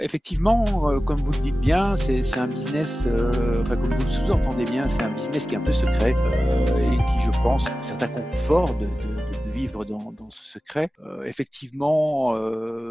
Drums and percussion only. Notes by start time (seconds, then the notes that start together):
0.66 cabasa
1.33 cabasa
1.66 kick
2.00 cabasa
2.33 finger snap
2.66 cabasa
3.33 cabasa
4.00 cabasa
4.33 kick
4.66 cabasa
4.99 finger snap
5.33 cabasa
6.00 cabasa
6.66 cabasa
7.00 kick
7.33 cabasa
7.66 finger snap
8.00 cabasa
8.66 cabasa
9.33 cabasa
9.66 kick
9.99 cabasa
10.33 finger snap
10.66 cabasa